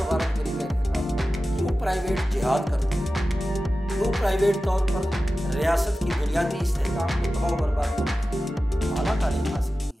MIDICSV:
0, 0, Header, 1, 6, 480
1, 0, Start_track
1, 0, Key_signature, -2, "minor"
1, 0, Tempo, 491803
1, 1644, Time_signature, 4, 2, 24, 8
1, 9672, End_track
2, 0, Start_track
2, 0, Title_t, "Ambient pad"
2, 0, Program_c, 0, 92
2, 0, Note_on_c, 0, 62, 77
2, 0, Note_on_c, 0, 77, 74
2, 104, Note_on_c, 0, 69, 76
2, 1643, Note_off_c, 0, 69, 0
2, 1646, Note_on_c, 0, 67, 88
2, 1793, Note_on_c, 0, 74, 89
2, 2088, Note_on_c, 0, 82, 83
2, 2535, Note_off_c, 0, 62, 0
2, 2625, Note_off_c, 0, 77, 0
2, 5483, Note_on_c, 0, 70, 80
2, 5485, Note_off_c, 0, 74, 0
2, 5786, Note_on_c, 0, 77, 89
2, 6121, Note_off_c, 0, 67, 0
2, 6150, Note_on_c, 0, 85, 90
2, 6262, Note_off_c, 0, 82, 0
2, 7404, Note_off_c, 0, 70, 0
2, 7404, Note_off_c, 0, 85, 0
2, 7404, Note_on_c, 0, 62, 79
2, 7524, Note_on_c, 0, 69, 84
2, 9323, Note_off_c, 0, 69, 0
2, 9324, Note_on_c, 0, 67, 73
2, 9672, Note_off_c, 0, 62, 0
2, 9672, Note_off_c, 0, 67, 0
2, 9672, Note_off_c, 0, 77, 0
2, 9672, End_track
3, 0, Start_track
3, 0, Title_t, "Synth arpeggio sound"
3, 0, Program_c, 1, 84
3, 108, Note_on_c, 1, 67, 75
3, 174, Note_off_c, 1, 67, 0
3, 444, Note_on_c, 1, 67, 77
3, 580, Note_off_c, 1, 67, 0
3, 827, Note_on_c, 1, 67, 74
3, 894, Note_off_c, 1, 67, 0
3, 1163, Note_on_c, 1, 67, 79
3, 1300, Note_off_c, 1, 67, 0
3, 1548, Note_on_c, 1, 67, 78
3, 1614, Note_off_c, 1, 67, 0
3, 1643, Note_on_c, 1, 67, 81
3, 1780, Note_off_c, 1, 67, 0
3, 2027, Note_on_c, 1, 67, 73
3, 2094, Note_off_c, 1, 67, 0
3, 2364, Note_on_c, 1, 67, 78
3, 2501, Note_off_c, 1, 67, 0
3, 2747, Note_on_c, 1, 67, 72
3, 2814, Note_off_c, 1, 67, 0
3, 3084, Note_on_c, 1, 67, 81
3, 3221, Note_off_c, 1, 67, 0
3, 3468, Note_on_c, 1, 67, 74
3, 3534, Note_off_c, 1, 67, 0
3, 3805, Note_on_c, 1, 67, 74
3, 3941, Note_off_c, 1, 67, 0
3, 4189, Note_on_c, 1, 67, 79
3, 4254, Note_off_c, 1, 67, 0
3, 4524, Note_on_c, 1, 67, 81
3, 4661, Note_off_c, 1, 67, 0
3, 4909, Note_on_c, 1, 67, 75
3, 4974, Note_off_c, 1, 67, 0
3, 5245, Note_on_c, 1, 67, 75
3, 5381, Note_off_c, 1, 67, 0
3, 5628, Note_on_c, 1, 67, 75
3, 5694, Note_off_c, 1, 67, 0
3, 5965, Note_on_c, 1, 67, 82
3, 6101, Note_off_c, 1, 67, 0
3, 6349, Note_on_c, 1, 67, 74
3, 6414, Note_off_c, 1, 67, 0
3, 6686, Note_on_c, 1, 67, 76
3, 6821, Note_off_c, 1, 67, 0
3, 7069, Note_on_c, 1, 67, 76
3, 7134, Note_off_c, 1, 67, 0
3, 7405, Note_on_c, 1, 67, 83
3, 7541, Note_off_c, 1, 67, 0
3, 7788, Note_on_c, 1, 67, 76
3, 7854, Note_off_c, 1, 67, 0
3, 8125, Note_on_c, 1, 67, 79
3, 8261, Note_off_c, 1, 67, 0
3, 8508, Note_on_c, 1, 67, 76
3, 8574, Note_off_c, 1, 67, 0
3, 8844, Note_on_c, 1, 67, 101
3, 8903, Note_off_c, 1, 67, 0
3, 9228, Note_on_c, 1, 67, 104
3, 9312, Note_off_c, 1, 67, 0
3, 9324, Note_on_c, 1, 67, 82
3, 9460, Note_off_c, 1, 67, 0
3, 9672, End_track
4, 0, Start_track
4, 0, Title_t, "Tine electric piano"
4, 0, Program_c, 2, 4
4, 106, Note_on_c, 2, 50, 83
4, 106, Note_on_c, 2, 53, 75
4, 106, Note_on_c, 2, 57, 75
4, 107, Note_on_c, 2, 60, 72
4, 107, Note_on_c, 2, 65, 90
4, 186, Note_off_c, 2, 50, 0
4, 187, Note_off_c, 2, 53, 0
4, 187, Note_off_c, 2, 57, 0
4, 187, Note_off_c, 2, 60, 0
4, 187, Note_off_c, 2, 65, 0
4, 443, Note_on_c, 2, 50, 67
4, 443, Note_on_c, 2, 53, 65
4, 444, Note_on_c, 2, 57, 64
4, 445, Note_on_c, 2, 60, 63
4, 445, Note_on_c, 2, 65, 80
4, 618, Note_off_c, 2, 50, 0
4, 619, Note_off_c, 2, 53, 0
4, 619, Note_off_c, 2, 57, 0
4, 619, Note_off_c, 2, 60, 0
4, 619, Note_off_c, 2, 65, 0
4, 922, Note_on_c, 2, 50, 92
4, 923, Note_on_c, 2, 53, 84
4, 923, Note_on_c, 2, 57, 83
4, 925, Note_on_c, 2, 60, 83
4, 926, Note_on_c, 2, 65, 102
4, 1631, Note_off_c, 2, 50, 0
4, 1632, Note_off_c, 2, 53, 0
4, 1632, Note_off_c, 2, 57, 0
4, 1633, Note_off_c, 2, 60, 0
4, 1633, Note_off_c, 2, 65, 0
4, 2026, Note_on_c, 2, 50, 82
4, 2027, Note_on_c, 2, 53, 75
4, 2027, Note_on_c, 2, 55, 78
4, 2027, Note_on_c, 2, 58, 73
4, 2028, Note_on_c, 2, 65, 88
4, 2107, Note_off_c, 2, 50, 0
4, 2107, Note_off_c, 2, 53, 0
4, 2107, Note_off_c, 2, 55, 0
4, 2107, Note_off_c, 2, 58, 0
4, 2108, Note_off_c, 2, 65, 0
4, 2362, Note_on_c, 2, 50, 71
4, 2363, Note_on_c, 2, 53, 65
4, 2363, Note_on_c, 2, 55, 63
4, 2363, Note_on_c, 2, 58, 63
4, 2364, Note_on_c, 2, 65, 75
4, 2538, Note_off_c, 2, 50, 0
4, 2538, Note_off_c, 2, 53, 0
4, 2538, Note_off_c, 2, 55, 0
4, 2539, Note_off_c, 2, 58, 0
4, 2539, Note_off_c, 2, 65, 0
4, 2843, Note_on_c, 2, 50, 79
4, 2843, Note_on_c, 2, 53, 75
4, 2844, Note_on_c, 2, 55, 75
4, 2844, Note_on_c, 2, 58, 76
4, 2845, Note_on_c, 2, 65, 92
4, 2962, Note_off_c, 2, 50, 0
4, 2963, Note_off_c, 2, 53, 0
4, 2963, Note_off_c, 2, 55, 0
4, 2963, Note_off_c, 2, 58, 0
4, 2963, Note_off_c, 2, 65, 0
4, 3082, Note_on_c, 2, 50, 78
4, 3083, Note_on_c, 2, 53, 75
4, 3084, Note_on_c, 2, 55, 77
4, 3085, Note_on_c, 2, 58, 75
4, 3086, Note_on_c, 2, 65, 90
4, 3912, Note_off_c, 2, 50, 0
4, 3913, Note_off_c, 2, 53, 0
4, 3913, Note_off_c, 2, 55, 0
4, 3914, Note_off_c, 2, 58, 0
4, 3914, Note_off_c, 2, 65, 0
4, 3946, Note_on_c, 2, 50, 79
4, 3947, Note_on_c, 2, 53, 73
4, 3947, Note_on_c, 2, 55, 73
4, 3948, Note_on_c, 2, 58, 76
4, 3948, Note_on_c, 2, 65, 93
4, 4027, Note_off_c, 2, 50, 0
4, 4027, Note_off_c, 2, 53, 0
4, 4027, Note_off_c, 2, 55, 0
4, 4027, Note_off_c, 2, 58, 0
4, 4027, Note_off_c, 2, 65, 0
4, 4283, Note_on_c, 2, 50, 68
4, 4283, Note_on_c, 2, 53, 67
4, 4283, Note_on_c, 2, 55, 64
4, 4284, Note_on_c, 2, 58, 64
4, 4284, Note_on_c, 2, 65, 76
4, 4458, Note_off_c, 2, 50, 0
4, 4458, Note_off_c, 2, 53, 0
4, 4459, Note_off_c, 2, 55, 0
4, 4459, Note_off_c, 2, 58, 0
4, 4459, Note_off_c, 2, 65, 0
4, 4763, Note_on_c, 2, 50, 79
4, 4764, Note_on_c, 2, 53, 73
4, 4764, Note_on_c, 2, 55, 75
4, 4765, Note_on_c, 2, 58, 74
4, 4765, Note_on_c, 2, 65, 91
4, 4882, Note_off_c, 2, 50, 0
4, 4883, Note_off_c, 2, 53, 0
4, 4883, Note_off_c, 2, 55, 0
4, 4883, Note_off_c, 2, 58, 0
4, 4884, Note_off_c, 2, 65, 0
4, 5003, Note_on_c, 2, 50, 81
4, 5004, Note_on_c, 2, 53, 74
4, 5004, Note_on_c, 2, 55, 77
4, 5004, Note_on_c, 2, 58, 73
4, 5005, Note_on_c, 2, 65, 89
4, 5472, Note_off_c, 2, 50, 0
4, 5472, Note_off_c, 2, 53, 0
4, 5472, Note_off_c, 2, 55, 0
4, 5473, Note_off_c, 2, 58, 0
4, 5473, Note_off_c, 2, 65, 0
4, 5867, Note_on_c, 2, 49, 84
4, 5868, Note_on_c, 2, 53, 76
4, 5868, Note_on_c, 2, 56, 78
4, 5869, Note_on_c, 2, 58, 74
4, 5869, Note_on_c, 2, 65, 94
4, 5947, Note_off_c, 2, 49, 0
4, 5947, Note_off_c, 2, 53, 0
4, 5948, Note_off_c, 2, 56, 0
4, 5948, Note_off_c, 2, 58, 0
4, 5948, Note_off_c, 2, 65, 0
4, 6204, Note_on_c, 2, 49, 69
4, 6204, Note_on_c, 2, 53, 64
4, 6204, Note_on_c, 2, 56, 62
4, 6205, Note_on_c, 2, 58, 63
4, 6206, Note_on_c, 2, 65, 79
4, 6379, Note_off_c, 2, 49, 0
4, 6379, Note_off_c, 2, 53, 0
4, 6379, Note_off_c, 2, 56, 0
4, 6379, Note_off_c, 2, 58, 0
4, 6380, Note_off_c, 2, 65, 0
4, 6683, Note_on_c, 2, 49, 81
4, 6684, Note_on_c, 2, 53, 75
4, 6684, Note_on_c, 2, 56, 73
4, 6684, Note_on_c, 2, 58, 72
4, 6685, Note_on_c, 2, 65, 90
4, 6802, Note_off_c, 2, 49, 0
4, 6803, Note_off_c, 2, 53, 0
4, 6803, Note_off_c, 2, 56, 0
4, 6803, Note_off_c, 2, 58, 0
4, 6803, Note_off_c, 2, 65, 0
4, 6923, Note_on_c, 2, 49, 82
4, 6923, Note_on_c, 2, 53, 76
4, 6924, Note_on_c, 2, 56, 74
4, 6925, Note_on_c, 2, 58, 75
4, 6925, Note_on_c, 2, 65, 90
4, 7392, Note_off_c, 2, 49, 0
4, 7392, Note_off_c, 2, 53, 0
4, 7393, Note_off_c, 2, 56, 0
4, 7393, Note_off_c, 2, 58, 0
4, 7393, Note_off_c, 2, 65, 0
4, 7786, Note_on_c, 2, 50, 82
4, 7787, Note_on_c, 2, 53, 78
4, 7787, Note_on_c, 2, 57, 74
4, 7788, Note_on_c, 2, 60, 78
4, 7788, Note_on_c, 2, 65, 92
4, 7867, Note_off_c, 2, 50, 0
4, 7867, Note_off_c, 2, 53, 0
4, 7867, Note_off_c, 2, 57, 0
4, 7867, Note_off_c, 2, 60, 0
4, 7868, Note_off_c, 2, 65, 0
4, 8123, Note_on_c, 2, 50, 68
4, 8123, Note_on_c, 2, 53, 65
4, 8124, Note_on_c, 2, 57, 65
4, 8124, Note_on_c, 2, 60, 64
4, 8124, Note_on_c, 2, 65, 75
4, 8298, Note_off_c, 2, 50, 0
4, 8298, Note_off_c, 2, 53, 0
4, 8299, Note_off_c, 2, 57, 0
4, 8299, Note_off_c, 2, 60, 0
4, 8299, Note_off_c, 2, 65, 0
4, 8601, Note_on_c, 2, 50, 94
4, 8602, Note_on_c, 2, 53, 85
4, 8603, Note_on_c, 2, 57, 87
4, 8604, Note_on_c, 2, 60, 86
4, 8605, Note_on_c, 2, 65, 101
4, 9311, Note_off_c, 2, 50, 0
4, 9312, Note_off_c, 2, 53, 0
4, 9312, Note_off_c, 2, 57, 0
4, 9313, Note_off_c, 2, 60, 0
4, 9313, Note_off_c, 2, 65, 0
4, 9672, End_track
5, 0, Start_track
5, 0, Title_t, "Analog synth bass"
5, 0, Program_c, 3, 38
5, 106, Note_on_c, 3, 38, 97
5, 179, Note_off_c, 3, 38, 0
5, 826, Note_on_c, 3, 38, 81
5, 994, Note_off_c, 3, 38, 0
5, 1067, Note_on_c, 3, 33, 78
5, 1301, Note_off_c, 3, 33, 0
5, 1307, Note_on_c, 3, 33, 80
5, 1379, Note_off_c, 3, 33, 0
5, 1403, Note_on_c, 3, 33, 98
5, 1511, Note_off_c, 3, 33, 0
5, 1547, Note_on_c, 3, 41, 105
5, 1619, Note_off_c, 3, 41, 0
5, 1644, Note_on_c, 3, 31, 97
5, 1969, Note_off_c, 3, 31, 0
5, 2027, Note_on_c, 3, 31, 94
5, 2099, Note_off_c, 3, 31, 0
5, 2747, Note_on_c, 3, 31, 77
5, 2914, Note_off_c, 3, 31, 0
5, 2987, Note_on_c, 3, 38, 80
5, 3284, Note_off_c, 3, 38, 0
5, 3323, Note_on_c, 3, 31, 92
5, 3515, Note_off_c, 3, 31, 0
5, 3564, Note_on_c, 3, 31, 93
5, 3889, Note_off_c, 3, 31, 0
5, 3947, Note_on_c, 3, 31, 96
5, 4019, Note_off_c, 3, 31, 0
5, 4669, Note_on_c, 3, 31, 78
5, 4835, Note_off_c, 3, 31, 0
5, 4908, Note_on_c, 3, 38, 78
5, 5205, Note_off_c, 3, 38, 0
5, 5244, Note_on_c, 3, 31, 91
5, 5435, Note_off_c, 3, 31, 0
5, 5485, Note_on_c, 3, 34, 95
5, 5809, Note_off_c, 3, 34, 0
5, 5866, Note_on_c, 3, 34, 96
5, 5939, Note_off_c, 3, 34, 0
5, 6587, Note_on_c, 3, 34, 80
5, 6754, Note_off_c, 3, 34, 0
5, 6827, Note_on_c, 3, 41, 77
5, 7125, Note_off_c, 3, 41, 0
5, 7164, Note_on_c, 3, 34, 93
5, 7355, Note_off_c, 3, 34, 0
5, 7405, Note_on_c, 3, 38, 92
5, 7730, Note_off_c, 3, 38, 0
5, 7787, Note_on_c, 3, 38, 99
5, 7859, Note_off_c, 3, 38, 0
5, 8507, Note_on_c, 3, 38, 78
5, 8674, Note_off_c, 3, 38, 0
5, 8748, Note_on_c, 3, 33, 80
5, 9045, Note_off_c, 3, 33, 0
5, 9083, Note_on_c, 3, 38, 91
5, 9274, Note_off_c, 3, 38, 0
5, 9325, Note_on_c, 3, 31, 94
5, 9649, Note_off_c, 3, 31, 0
5, 9672, End_track
6, 0, Start_track
6, 0, Title_t, "Drums"
6, 107, Note_on_c, 9, 42, 59
6, 108, Note_on_c, 9, 63, 62
6, 204, Note_on_c, 9, 36, 118
6, 204, Note_on_c, 9, 39, 113
6, 205, Note_off_c, 9, 42, 0
6, 206, Note_off_c, 9, 63, 0
6, 302, Note_off_c, 9, 36, 0
6, 302, Note_off_c, 9, 39, 0
6, 346, Note_on_c, 9, 63, 63
6, 349, Note_on_c, 9, 42, 34
6, 444, Note_off_c, 9, 63, 0
6, 445, Note_on_c, 9, 46, 96
6, 446, Note_off_c, 9, 42, 0
6, 542, Note_off_c, 9, 46, 0
6, 588, Note_on_c, 9, 42, 59
6, 684, Note_on_c, 9, 36, 118
6, 686, Note_off_c, 9, 42, 0
6, 782, Note_off_c, 9, 36, 0
6, 828, Note_on_c, 9, 42, 47
6, 924, Note_on_c, 9, 26, 59
6, 924, Note_on_c, 9, 46, 102
6, 925, Note_off_c, 9, 42, 0
6, 1021, Note_off_c, 9, 26, 0
6, 1021, Note_off_c, 9, 46, 0
6, 1067, Note_on_c, 9, 42, 58
6, 1163, Note_on_c, 9, 39, 108
6, 1164, Note_on_c, 9, 36, 118
6, 1165, Note_off_c, 9, 42, 0
6, 1261, Note_off_c, 9, 39, 0
6, 1262, Note_off_c, 9, 36, 0
6, 1308, Note_on_c, 9, 26, 65
6, 1308, Note_on_c, 9, 42, 46
6, 1403, Note_on_c, 9, 46, 91
6, 1405, Note_off_c, 9, 26, 0
6, 1405, Note_off_c, 9, 42, 0
6, 1501, Note_off_c, 9, 46, 0
6, 1548, Note_on_c, 9, 42, 57
6, 1644, Note_on_c, 9, 36, 117
6, 1645, Note_off_c, 9, 42, 0
6, 1742, Note_off_c, 9, 36, 0
6, 1884, Note_on_c, 9, 46, 104
6, 1982, Note_off_c, 9, 46, 0
6, 2024, Note_on_c, 9, 63, 64
6, 2028, Note_on_c, 9, 42, 62
6, 2121, Note_off_c, 9, 63, 0
6, 2124, Note_on_c, 9, 36, 116
6, 2125, Note_on_c, 9, 39, 114
6, 2126, Note_off_c, 9, 42, 0
6, 2222, Note_off_c, 9, 36, 0
6, 2223, Note_off_c, 9, 39, 0
6, 2260, Note_on_c, 9, 63, 60
6, 2269, Note_on_c, 9, 42, 34
6, 2357, Note_off_c, 9, 63, 0
6, 2361, Note_on_c, 9, 64, 73
6, 2364, Note_on_c, 9, 46, 92
6, 2366, Note_off_c, 9, 42, 0
6, 2459, Note_off_c, 9, 64, 0
6, 2462, Note_off_c, 9, 46, 0
6, 2509, Note_on_c, 9, 42, 62
6, 2604, Note_on_c, 9, 36, 117
6, 2607, Note_off_c, 9, 42, 0
6, 2702, Note_off_c, 9, 36, 0
6, 2749, Note_on_c, 9, 42, 48
6, 2753, Note_on_c, 9, 64, 71
6, 2845, Note_on_c, 9, 26, 60
6, 2845, Note_on_c, 9, 46, 105
6, 2846, Note_off_c, 9, 42, 0
6, 2846, Note_off_c, 9, 64, 0
6, 2846, Note_on_c, 9, 64, 80
6, 2943, Note_off_c, 9, 26, 0
6, 2943, Note_off_c, 9, 46, 0
6, 2943, Note_off_c, 9, 64, 0
6, 2989, Note_on_c, 9, 42, 63
6, 3085, Note_on_c, 9, 36, 115
6, 3086, Note_off_c, 9, 42, 0
6, 3086, Note_on_c, 9, 39, 107
6, 3182, Note_off_c, 9, 36, 0
6, 3183, Note_off_c, 9, 39, 0
6, 3228, Note_on_c, 9, 26, 68
6, 3228, Note_on_c, 9, 42, 48
6, 3325, Note_on_c, 9, 46, 88
6, 3326, Note_off_c, 9, 26, 0
6, 3326, Note_off_c, 9, 42, 0
6, 3422, Note_off_c, 9, 46, 0
6, 3469, Note_on_c, 9, 42, 59
6, 3564, Note_on_c, 9, 36, 115
6, 3566, Note_off_c, 9, 42, 0
6, 3662, Note_off_c, 9, 36, 0
6, 3803, Note_on_c, 9, 46, 99
6, 3805, Note_on_c, 9, 39, 57
6, 3901, Note_off_c, 9, 46, 0
6, 3902, Note_off_c, 9, 39, 0
6, 3946, Note_on_c, 9, 63, 59
6, 3948, Note_on_c, 9, 42, 64
6, 4044, Note_off_c, 9, 63, 0
6, 4044, Note_on_c, 9, 36, 111
6, 4045, Note_off_c, 9, 42, 0
6, 4045, Note_on_c, 9, 39, 113
6, 4142, Note_off_c, 9, 36, 0
6, 4143, Note_off_c, 9, 39, 0
6, 4189, Note_on_c, 9, 42, 35
6, 4191, Note_on_c, 9, 63, 55
6, 4284, Note_on_c, 9, 46, 87
6, 4286, Note_off_c, 9, 42, 0
6, 4288, Note_off_c, 9, 63, 0
6, 4382, Note_off_c, 9, 46, 0
6, 4428, Note_on_c, 9, 42, 63
6, 4524, Note_on_c, 9, 36, 117
6, 4526, Note_off_c, 9, 42, 0
6, 4622, Note_off_c, 9, 36, 0
6, 4668, Note_on_c, 9, 42, 47
6, 4765, Note_on_c, 9, 26, 64
6, 4765, Note_on_c, 9, 46, 95
6, 4766, Note_off_c, 9, 42, 0
6, 4862, Note_off_c, 9, 26, 0
6, 4862, Note_off_c, 9, 46, 0
6, 4909, Note_on_c, 9, 42, 62
6, 5005, Note_on_c, 9, 36, 111
6, 5006, Note_on_c, 9, 39, 108
6, 5007, Note_off_c, 9, 42, 0
6, 5102, Note_off_c, 9, 36, 0
6, 5104, Note_off_c, 9, 39, 0
6, 5150, Note_on_c, 9, 26, 65
6, 5150, Note_on_c, 9, 42, 51
6, 5246, Note_on_c, 9, 46, 86
6, 5247, Note_off_c, 9, 26, 0
6, 5247, Note_off_c, 9, 42, 0
6, 5343, Note_off_c, 9, 46, 0
6, 5390, Note_on_c, 9, 42, 62
6, 5485, Note_on_c, 9, 36, 110
6, 5487, Note_off_c, 9, 42, 0
6, 5582, Note_off_c, 9, 36, 0
6, 5725, Note_on_c, 9, 46, 98
6, 5822, Note_off_c, 9, 46, 0
6, 5868, Note_on_c, 9, 63, 58
6, 5869, Note_on_c, 9, 42, 66
6, 5965, Note_off_c, 9, 63, 0
6, 5965, Note_on_c, 9, 36, 113
6, 5966, Note_off_c, 9, 42, 0
6, 5967, Note_on_c, 9, 39, 115
6, 6062, Note_off_c, 9, 36, 0
6, 6064, Note_off_c, 9, 39, 0
6, 6107, Note_on_c, 9, 63, 53
6, 6109, Note_on_c, 9, 42, 38
6, 6202, Note_on_c, 9, 64, 76
6, 6205, Note_off_c, 9, 63, 0
6, 6206, Note_on_c, 9, 46, 89
6, 6207, Note_off_c, 9, 42, 0
6, 6299, Note_off_c, 9, 64, 0
6, 6303, Note_off_c, 9, 46, 0
6, 6349, Note_on_c, 9, 42, 68
6, 6445, Note_on_c, 9, 36, 112
6, 6447, Note_off_c, 9, 42, 0
6, 6542, Note_off_c, 9, 36, 0
6, 6588, Note_on_c, 9, 64, 76
6, 6589, Note_on_c, 9, 42, 50
6, 6686, Note_off_c, 9, 64, 0
6, 6686, Note_on_c, 9, 26, 61
6, 6686, Note_on_c, 9, 46, 94
6, 6687, Note_off_c, 9, 42, 0
6, 6687, Note_on_c, 9, 64, 84
6, 6784, Note_off_c, 9, 26, 0
6, 6784, Note_off_c, 9, 46, 0
6, 6784, Note_off_c, 9, 64, 0
6, 6830, Note_on_c, 9, 42, 65
6, 6925, Note_on_c, 9, 36, 112
6, 6926, Note_on_c, 9, 39, 109
6, 6928, Note_off_c, 9, 42, 0
6, 7022, Note_off_c, 9, 36, 0
6, 7024, Note_off_c, 9, 39, 0
6, 7069, Note_on_c, 9, 26, 65
6, 7069, Note_on_c, 9, 42, 52
6, 7165, Note_on_c, 9, 46, 89
6, 7167, Note_off_c, 9, 26, 0
6, 7167, Note_off_c, 9, 42, 0
6, 7263, Note_off_c, 9, 46, 0
6, 7309, Note_on_c, 9, 42, 64
6, 7405, Note_on_c, 9, 36, 114
6, 7406, Note_off_c, 9, 42, 0
6, 7502, Note_off_c, 9, 36, 0
6, 7645, Note_on_c, 9, 46, 98
6, 7646, Note_on_c, 9, 39, 58
6, 7742, Note_off_c, 9, 46, 0
6, 7743, Note_off_c, 9, 39, 0
6, 7785, Note_on_c, 9, 63, 61
6, 7788, Note_on_c, 9, 42, 69
6, 7883, Note_off_c, 9, 63, 0
6, 7884, Note_on_c, 9, 39, 122
6, 7885, Note_on_c, 9, 36, 112
6, 7886, Note_off_c, 9, 42, 0
6, 7982, Note_off_c, 9, 36, 0
6, 7982, Note_off_c, 9, 39, 0
6, 8028, Note_on_c, 9, 42, 37
6, 8033, Note_on_c, 9, 63, 53
6, 8124, Note_on_c, 9, 46, 88
6, 8126, Note_off_c, 9, 42, 0
6, 8131, Note_off_c, 9, 63, 0
6, 8222, Note_off_c, 9, 46, 0
6, 8268, Note_on_c, 9, 42, 70
6, 8365, Note_off_c, 9, 42, 0
6, 8365, Note_on_c, 9, 36, 113
6, 8462, Note_off_c, 9, 36, 0
6, 8509, Note_on_c, 9, 42, 52
6, 8605, Note_on_c, 9, 38, 58
6, 8605, Note_on_c, 9, 46, 99
6, 8607, Note_off_c, 9, 42, 0
6, 8703, Note_off_c, 9, 38, 0
6, 8703, Note_off_c, 9, 46, 0
6, 8749, Note_on_c, 9, 38, 58
6, 8749, Note_on_c, 9, 42, 67
6, 8844, Note_off_c, 9, 38, 0
6, 8844, Note_on_c, 9, 38, 73
6, 8845, Note_on_c, 9, 36, 114
6, 8845, Note_on_c, 9, 39, 113
6, 8847, Note_off_c, 9, 42, 0
6, 8942, Note_off_c, 9, 36, 0
6, 8942, Note_off_c, 9, 38, 0
6, 8943, Note_off_c, 9, 39, 0
6, 8989, Note_on_c, 9, 38, 70
6, 8989, Note_on_c, 9, 42, 54
6, 9085, Note_on_c, 9, 46, 89
6, 9086, Note_off_c, 9, 38, 0
6, 9086, Note_off_c, 9, 42, 0
6, 9183, Note_off_c, 9, 46, 0
6, 9229, Note_on_c, 9, 38, 80
6, 9229, Note_on_c, 9, 42, 66
6, 9324, Note_on_c, 9, 36, 116
6, 9327, Note_off_c, 9, 38, 0
6, 9327, Note_off_c, 9, 42, 0
6, 9422, Note_off_c, 9, 36, 0
6, 9564, Note_on_c, 9, 46, 104
6, 9662, Note_off_c, 9, 46, 0
6, 9672, End_track
0, 0, End_of_file